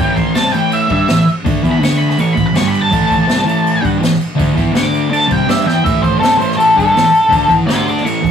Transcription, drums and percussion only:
0.17 kick, crash
0.35 snare, crash
0.54 crash
0.72 crash
0.89 kick, crash
1.08 snare, crash
1.27 crash
1.46 kick, crash
1.64 kick, crash
1.83 snare, crash
2.00 crash
2.10 snare
2.18 crash
2.37 kick, crash
2.55 snare, crash
2.74 crash
2.92 kick, crash
3.11 kick, crash
3.29 snare, crash
3.49 crash
3.66 crash
3.84 kick, crash
4.03 snare, crash
4.21 crash
4.39 kick, crash
4.57 kick, crash
4.75 snare, crash
4.94 crash
5.13 crash
5.30 kick, crash
5.49 snare, crash
5.69 snare
5.86 kick, crash
6.04 kick, crash
6.23 snare, crash
6.41 crash
6.52 snare
6.60 crash
6.78 kick, crash
6.97 snare, crash
7.15 crash
7.32 kick, crash
7.50 kick, crash
7.68 snare, crash
7.88 crash
7.98 snare
8.06 crash
8.24 kick, crash

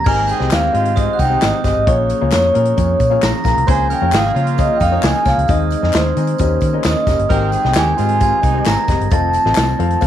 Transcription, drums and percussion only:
0.06 kick, crash, tambourine
0.28 closed hi-hat, tambourine
0.41 snare
0.51 snare, clap, closed hi-hat, tambourine
0.74 closed hi-hat
0.85 closed hi-hat
0.97 kick, closed hi-hat, tambourine
1.19 kick, closed hi-hat, tambourine
1.42 snare, clap, closed hi-hat, tambourine
1.64 kick, snare, closed hi-hat, tambourine
1.87 kick, closed hi-hat
2.09 closed hi-hat, tambourine
2.32 snare, clap, closed hi-hat, tambourine
2.55 closed hi-hat
2.65 closed hi-hat
2.77 kick, closed hi-hat, tambourine
3.00 kick, closed hi-hat, tambourine
3.22 snare, clap, closed hi-hat, tambourine
3.45 kick, snare, closed hi-hat, tambourine
3.58 closed hi-hat
3.68 kick, closed hi-hat
3.90 closed hi-hat, tambourine
4.12 snare, clap, closed hi-hat, tambourine
4.36 closed hi-hat
4.47 closed hi-hat
4.58 kick, closed hi-hat, tambourine
4.80 kick, closed hi-hat, tambourine
5.03 snare, clap, closed hi-hat, tambourine
5.25 kick, snare, closed hi-hat, tambourine
5.39 closed hi-hat
5.48 kick, closed hi-hat, tambourine
5.70 closed hi-hat, tambourine
5.83 snare
5.93 snare, clap, closed hi-hat, tambourine
6.17 closed hi-hat, tambourine
6.27 closed hi-hat
6.38 kick, closed hi-hat, tambourine
6.61 kick, closed hi-hat, tambourine
6.84 snare, clap, closed hi-hat, tambourine
7.07 kick, snare, closed hi-hat, tambourine
7.19 closed hi-hat
7.30 kick, closed hi-hat
7.52 closed hi-hat, tambourine
7.65 snare
7.75 snare, clap, closed hi-hat, tambourine
7.98 closed hi-hat, tambourine
8.09 closed hi-hat
8.20 kick, closed hi-hat, tambourine
8.43 kick, closed hi-hat, tambourine
8.66 snare, clap, closed hi-hat, tambourine
8.88 kick, snare, closed hi-hat, tambourine
9.01 closed hi-hat
9.11 kick, closed hi-hat, tambourine
9.33 closed hi-hat, tambourine
9.46 snare
9.55 snare, clap, closed hi-hat, tambourine
9.80 closed hi-hat
9.90 closed hi-hat
10.01 kick, closed hi-hat, tambourine

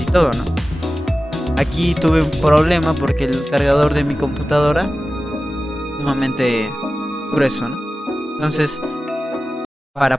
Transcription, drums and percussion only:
0.08 kick, closed hi-hat
0.22 closed hi-hat
0.32 open hi-hat, low conga
0.47 closed hi-hat
0.57 kick, snare, closed hi-hat
0.71 closed hi-hat, high conga
0.83 open hi-hat
0.97 closed hi-hat
1.08 kick, closed hi-hat
1.33 open hi-hat, high conga
1.47 closed hi-hat
1.57 kick, snare, closed hi-hat
1.72 low conga
1.83 open hi-hat
1.97 closed hi-hat, high conga
2.08 kick, closed hi-hat
2.21 snare, closed hi-hat
2.33 open hi-hat, low conga
2.47 closed hi-hat
2.57 kick, snare, closed hi-hat
2.72 closed hi-hat, high conga
2.83 open hi-hat
2.97 closed hi-hat
3.08 kick, closed hi-hat
3.22 closed hi-hat
3.32 open hi-hat, high conga
3.47 closed hi-hat
3.57 kick, snare, closed hi-hat
3.72 cross-stick, closed hi-hat, low conga
3.83 cross-stick, open hi-hat
3.97 cross-stick, open hi-hat, high conga

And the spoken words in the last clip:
y todo, ¿no? aquí tuve un problema porque el cargador de mi computadora sumamente grueso, ¿no? Entonces, para